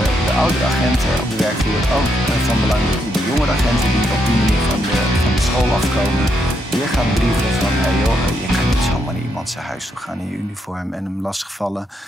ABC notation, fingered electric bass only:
X:1
M:4/4
L:1/8
Q:1/4=135
K:Em
V:1 name="Fingered electric bass" clef=bass
E,,, B,,, C,,2 E,,, z2 G,,, | E,,, B,,, C,,2 E,,, z2 G,,, | E,,, B,,, C,,2 E,,, z B,,,2 | E,,, B,,, C,,2 E,,, z2 G,,, |
E,,, B,,, C,,2 E,,, z B,,, E,,, | z8 |]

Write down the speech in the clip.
de oudere agenten op de werkvloer ook van belang dat je die jongere agenten die op die manier van de, van de school afkomen, weer gaat brieven van, hé hey joh, je kan niet zomaar naar iemand zijn huis toe gaan in je uniform en hem lastigvallen